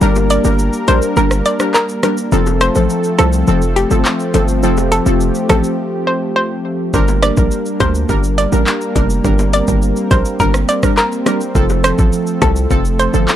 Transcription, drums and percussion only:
0.01 shaker
0.15 high bongo, shaker
0.30 closed hi-hat, shaker
0.44 shaker
0.59 shaker
0.73 shaker
0.88 closed hi-hat, high bongo, shaker
1.02 shaker
1.16 shaker
1.31 cross-stick, shaker
1.46 closed hi-hat, shaker
1.60 cross-stick, shaker
1.74 clap, shaker
1.89 shaker
2.03 cross-stick, closed hi-hat, high bongo, low bongo, shaker
2.17 shaker
2.32 shaker
2.46 high bongo, shaker
2.61 cross-stick, closed hi-hat, shaker
2.75 shaker
2.90 shaker
3.04 shaker
3.19 cross-stick, closed hi-hat, high bongo, shaker
3.33 shaker
3.47 shaker
3.62 shaker
3.76 closed hi-hat, shaker
3.91 shaker
4.05 clap, shaker
4.20 shaker
4.34 closed hi-hat, high bongo, low bongo, shaker
4.48 shaker
4.63 shaker
4.77 high bongo, shaker
4.92 closed hi-hat, shaker
5.06 shaker
5.21 shaker
5.35 shaker
5.49 cross-stick, closed hi-hat, high bongo, low bongo, shaker
5.64 shaker
6.94 kick, shaker
7.08 high bongo, shaker
7.23 cross-stick, closed hi-hat, shaker
7.37 kick, shaker
7.51 shaker
7.66 shaker
7.80 kick, cross-stick, closed hi-hat, high bongo, shaker
7.95 shaker
8.09 kick, shaker
8.24 shaker
8.38 closed hi-hat, shaker
8.52 shaker
8.67 clap, shaker
8.81 shaker
8.96 kick, closed hi-hat, high bongo, low bongo, shaker
9.10 shaker
9.25 kick, shaker
9.39 high bongo, shaker
9.53 closed hi-hat, shaker
9.68 kick, shaker
9.82 shaker
9.96 shaker
10.11 kick, closed hi-hat, high bongo, shaker
10.25 shaker
10.40 kick, shaker
10.54 cross-stick, shaker
10.69 closed hi-hat, shaker
10.83 kick, cross-stick, shaker
10.97 clap, shaker
11.12 shaker
11.26 cross-stick, closed hi-hat, high bongo, low bongo, shaker
11.41 shaker
11.55 kick, shaker
11.70 high bongo, shaker
11.84 cross-stick, closed hi-hat, shaker
11.98 kick, shaker
12.13 shaker
12.27 shaker
12.42 kick, cross-stick, closed hi-hat, high bongo, shaker
12.56 shaker
12.70 kick, shaker
12.85 shaker
12.99 closed hi-hat, shaker
13.14 shaker
13.28 clap, shaker

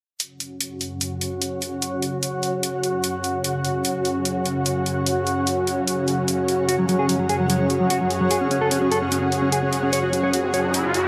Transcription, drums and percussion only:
0.20 closed hi-hat
0.40 closed hi-hat
0.61 closed hi-hat
0.81 closed hi-hat
1.01 closed hi-hat
1.21 closed hi-hat
1.42 closed hi-hat
1.62 closed hi-hat
1.82 closed hi-hat
2.02 closed hi-hat
2.23 closed hi-hat
2.43 closed hi-hat
2.63 closed hi-hat
2.83 closed hi-hat
3.04 closed hi-hat
3.24 closed hi-hat
3.44 closed hi-hat
3.65 closed hi-hat
3.85 closed hi-hat
4.05 closed hi-hat
4.25 closed hi-hat
4.46 closed hi-hat
4.66 closed hi-hat
4.86 closed hi-hat
5.06 closed hi-hat
5.27 closed hi-hat
5.47 closed hi-hat
5.67 closed hi-hat
5.88 closed hi-hat
6.08 closed hi-hat
6.28 closed hi-hat
6.48 closed hi-hat
6.69 closed hi-hat
6.89 closed hi-hat
7.09 closed hi-hat
7.29 closed hi-hat
7.50 closed hi-hat
7.70 closed hi-hat
7.90 closed hi-hat
8.10 closed hi-hat
8.31 closed hi-hat
8.51 closed hi-hat
8.71 closed hi-hat
8.92 closed hi-hat
9.12 closed hi-hat
9.32 closed hi-hat
9.52 closed hi-hat
9.73 closed hi-hat
9.93 closed hi-hat
10.13 closed hi-hat
10.33 closed hi-hat
10.54 closed hi-hat
10.74 closed hi-hat
10.94 closed hi-hat

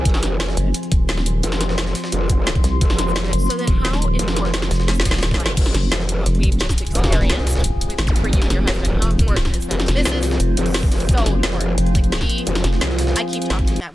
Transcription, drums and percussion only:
0.05 kick, closed hi-hat
0.14 snare
0.23 snare, closed hi-hat
0.40 snare, closed hi-hat, open hi-hat
0.49 snare
0.57 closed hi-hat
0.74 closed hi-hat
0.83 closed hi-hat
0.92 kick, closed hi-hat
1.09 snare, closed hi-hat
1.17 snare
1.26 closed hi-hat
1.43 closed hi-hat
1.52 snare
1.61 snare, closed hi-hat
1.69 snare
1.78 snare, closed hi-hat
1.86 snare
1.95 snare, closed hi-hat, open hi-hat
2.04 snare
2.12 closed hi-hat
2.30 kick, closed hi-hat
2.47 snare, closed hi-hat
2.55 kick, closed hi-hat
2.64 snare, closed hi-hat
2.81 kick, closed hi-hat
2.90 snare
2.99 snare, closed hi-hat
3.16 snare, closed hi-hat, open hi-hat
3.24 snare
3.33 closed hi-hat
3.50 closed hi-hat
3.59 closed hi-hat
3.67 kick, closed hi-hat
3.85 snare, closed hi-hat
3.93 snare
4.02 closed hi-hat
4.19 closed hi-hat
4.28 snare
4.36 snare, closed hi-hat
4.45 snare
4.54 snare, closed hi-hat
4.62 snare
4.71 snare, closed hi-hat, open hi-hat
4.80 snare
4.88 snare, closed hi-hat
5.00 snare
5.05 kick, snare, closed hi-hat, open hi-hat
5.11 snare
5.14 snare, open hi-hat
5.18 snare, open hi-hat
5.23 snare, closed hi-hat, open hi-hat
5.31 kick, snare
5.34 snare
5.40 closed hi-hat
5.46 snare
5.57 kick, closed hi-hat, crash
5.66 snare, closed hi-hat
5.74 snare, closed hi-hat
5.92 snare, closed hi-hat, open hi-hat
6.00 snare
6.09 closed hi-hat
6.26 closed hi-hat
6.35 closed hi-hat
6.43 kick, closed hi-hat
6.52 closed hi-hat
6.61 snare, closed hi-hat
6.69 kick, snare
6.78 closed hi-hat
6.87 closed hi-hat
6.95 closed hi-hat
7.04 snare, closed hi-hat
7.12 snare, closed hi-hat
7.21 snare
7.30 snare, closed hi-hat
7.38 snare
7.47 snare, closed hi-hat, open hi-hat
7.55 snare
7.64 closed hi-hat
7.81 closed hi-hat
7.90 closed hi-hat
7.99 snare, closed hi-hat
8.07 kick, closed hi-hat
8.16 snare, closed hi-hat
8.24 closed hi-hat
8.33 kick, closed hi-hat
8.42 snare, closed hi-hat
8.50 snare, closed hi-hat
8.67 snare, closed hi-hat, open hi-hat
8.76 snare
8.85 closed hi-hat
9.02 closed hi-hat
9.11 closed hi-hat
9.19 kick, closed hi-hat
9.28 closed hi-hat
9.36 snare, closed hi-hat
9.45 kick, snare
9.54 closed hi-hat
9.62 closed hi-hat
9.71 closed hi-hat
9.80 snare, closed hi-hat
9.88 snare, closed hi-hat
9.97 snare
10.05 snare, closed hi-hat
10.14 snare
10.23 snare, closed hi-hat, open hi-hat
10.31 snare
10.40 closed hi-hat
10.57 closed hi-hat
10.66 closed hi-hat
10.74 snare, closed hi-hat
10.83 kick, closed hi-hat
10.92 snare, closed hi-hat
11.00 closed hi-hat
11.09 kick, closed hi-hat
11.17 snare, closed hi-hat
11.26 snare, closed hi-hat
11.43 snare, closed hi-hat, open hi-hat
11.52 snare
11.61 closed hi-hat
11.78 closed hi-hat
11.86 closed hi-hat
11.95 kick, closed hi-hat
12.04 closed hi-hat
12.12 snare, closed hi-hat
12.21 kick, snare
12.29 closed hi-hat
12.38 closed hi-hat
12.47 closed hi-hat
12.55 snare, closed hi-hat
12.64 snare, closed hi-hat
12.73 snare
12.81 snare, closed hi-hat
12.90 snare
12.98 snare, closed hi-hat, open hi-hat
13.07 snare
13.16 closed hi-hat
13.33 closed hi-hat
13.42 closed hi-hat
13.50 snare, closed hi-hat
13.59 kick, closed hi-hat
13.67 snare, closed hi-hat
13.76 closed hi-hat

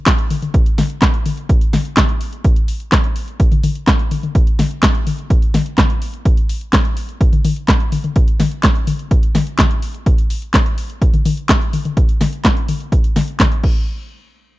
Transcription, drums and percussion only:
0.06 kick, snare, clap, closed hi-hat
0.18 closed hi-hat
0.30 open hi-hat, high tom
0.42 closed hi-hat, high tom
0.54 kick, closed hi-hat
0.66 closed hi-hat
0.78 snare, open hi-hat, high tom
0.90 closed hi-hat
1.02 kick, snare, clap, closed hi-hat
1.14 closed hi-hat
1.26 open hi-hat, high tom
1.37 closed hi-hat
1.49 kick, closed hi-hat
1.61 closed hi-hat
1.73 snare, open hi-hat, high tom
1.85 closed hi-hat
1.97 kick, snare, clap, closed hi-hat, high tom
2.09 closed hi-hat
2.21 open hi-hat
2.33 closed hi-hat
2.44 kick, closed hi-hat
2.56 closed hi-hat
2.68 open hi-hat
2.80 closed hi-hat
2.92 kick, snare, clap, closed hi-hat
3.04 closed hi-hat
3.16 open hi-hat
3.28 closed hi-hat
3.40 kick, closed hi-hat
3.52 closed hi-hat, high tom
3.63 open hi-hat, high tom
3.75 closed hi-hat
3.87 kick, snare, clap, closed hi-hat
3.99 closed hi-hat
4.11 open hi-hat, high tom
4.23 closed hi-hat, high tom
4.35 kick, closed hi-hat
4.47 closed hi-hat
4.59 snare, open hi-hat, high tom
4.71 closed hi-hat
4.83 kick, snare, clap, closed hi-hat
4.95 closed hi-hat
5.07 open hi-hat, high tom
5.19 closed hi-hat
5.30 kick, closed hi-hat
5.42 closed hi-hat
5.54 snare, open hi-hat, high tom
5.66 closed hi-hat
5.78 kick, snare, clap, closed hi-hat, high tom
5.90 closed hi-hat
6.02 open hi-hat
6.14 closed hi-hat
6.25 kick, closed hi-hat
6.37 closed hi-hat
6.49 open hi-hat
6.61 closed hi-hat
6.73 kick, snare, clap, closed hi-hat
6.85 closed hi-hat
6.97 open hi-hat
7.09 closed hi-hat
7.21 kick, closed hi-hat
7.33 closed hi-hat, high tom
7.45 open hi-hat, high tom
7.56 closed hi-hat
7.68 kick, snare, clap, closed hi-hat
7.80 closed hi-hat
7.92 open hi-hat, high tom
8.04 closed hi-hat, high tom
8.16 kick, closed hi-hat
8.28 closed hi-hat
8.40 snare, open hi-hat, high tom
8.51 closed hi-hat
8.63 kick, snare, clap, closed hi-hat
8.75 closed hi-hat
8.87 open hi-hat, high tom
8.99 closed hi-hat
9.11 kick, closed hi-hat
9.23 closed hi-hat
9.35 snare, open hi-hat, high tom
9.47 closed hi-hat
9.59 kick, snare, clap, closed hi-hat, high tom
9.71 closed hi-hat
9.82 open hi-hat
9.94 closed hi-hat
10.06 kick, closed hi-hat
10.18 closed hi-hat
10.30 open hi-hat
10.42 closed hi-hat
10.54 kick, snare, clap, closed hi-hat
10.66 closed hi-hat
10.78 open hi-hat
10.90 closed hi-hat
11.02 kick, closed hi-hat
11.14 closed hi-hat, high tom
11.25 open hi-hat, high tom
11.37 closed hi-hat
11.49 kick, snare, clap, closed hi-hat
11.61 closed hi-hat
11.73 open hi-hat, high tom
11.85 closed hi-hat, high tom
11.97 kick, closed hi-hat
12.09 closed hi-hat
12.21 snare, open hi-hat, high tom
12.33 closed hi-hat
12.44 kick, snare, clap, closed hi-hat
12.57 closed hi-hat
12.68 open hi-hat, high tom
12.80 closed hi-hat
12.92 kick, closed hi-hat
13.04 closed hi-hat
13.16 snare, open hi-hat, high tom
13.28 closed hi-hat
13.40 kick, snare, clap, closed hi-hat, high tom
13.52 closed hi-hat
13.64 kick, crash

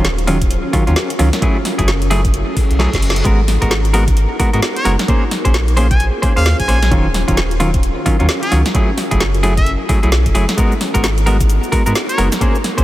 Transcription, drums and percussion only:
0.05 snare
0.18 closed hi-hat
0.28 open hi-hat
0.41 kick, closed hi-hat
0.51 closed hi-hat
0.73 kick, open hi-hat
0.87 closed hi-hat
0.96 snare
1.10 closed hi-hat
1.19 open hi-hat
1.33 snare, closed hi-hat
1.42 kick, closed hi-hat
1.65 snare, open hi-hat
1.79 kick, closed hi-hat
1.88 snare
2.02 closed hi-hat
2.11 open hi-hat
2.25 kick, closed hi-hat
2.34 closed hi-hat
2.57 kick, open hi-hat
2.71 closed hi-hat
2.80 snare
2.93 kick, snare, closed hi-hat
3.02 open hi-hat
3.10 snare
3.16 closed hi-hat
3.25 kick, closed hi-hat
3.48 snare, open hi-hat
3.62 kick, closed hi-hat
3.71 snare
3.85 closed hi-hat
3.94 open hi-hat
4.08 kick, closed hi-hat
4.17 closed hi-hat
4.40 kick, open hi-hat
4.54 closed hi-hat
4.62 snare
4.77 closed hi-hat
4.85 open hi-hat
4.99 snare, closed hi-hat
5.08 kick, closed hi-hat
5.31 snare, open hi-hat
5.45 kick, closed hi-hat
5.54 snare
5.68 closed hi-hat
5.77 open hi-hat
5.91 kick, closed hi-hat
6.00 closed hi-hat
6.23 kick, open hi-hat
6.37 closed hi-hat
6.46 snare
6.60 kick, closed hi-hat
6.69 open hi-hat
6.83 snare, closed hi-hat
6.92 kick, closed hi-hat
7.14 snare, open hi-hat
7.28 kick, closed hi-hat
7.37 snare
7.51 closed hi-hat
7.60 open hi-hat
7.74 kick, closed hi-hat
7.83 closed hi-hat
8.06 kick, open hi-hat
8.20 closed hi-hat
8.29 snare
8.43 closed hi-hat
8.52 open hi-hat
8.66 snare, closed hi-hat
8.75 kick, closed hi-hat
8.98 snare, open hi-hat
9.11 kick, closed hi-hat
9.20 snare
9.35 closed hi-hat
9.43 open hi-hat
9.57 kick, closed hi-hat
9.66 closed hi-hat
9.89 kick, open hi-hat
10.03 closed hi-hat
10.12 snare
10.26 kick, closed hi-hat
10.35 open hi-hat
10.49 snare, closed hi-hat
10.58 kick, closed hi-hat, shaker
10.72 shaker
10.81 snare, open hi-hat
10.95 kick, closed hi-hat, shaker
11.04 snare, shaker
11.18 closed hi-hat, shaker
11.27 open hi-hat
11.41 kick, closed hi-hat, shaker
11.50 closed hi-hat, shaker
11.63 shaker
11.72 kick, open hi-hat
11.86 closed hi-hat, shaker
11.95 snare, shaker
12.09 closed hi-hat, shaker
12.18 open hi-hat
12.32 snare, closed hi-hat, shaker
12.41 kick, closed hi-hat, shaker
12.55 shaker
12.64 snare, open hi-hat
12.78 kick, closed hi-hat, shaker

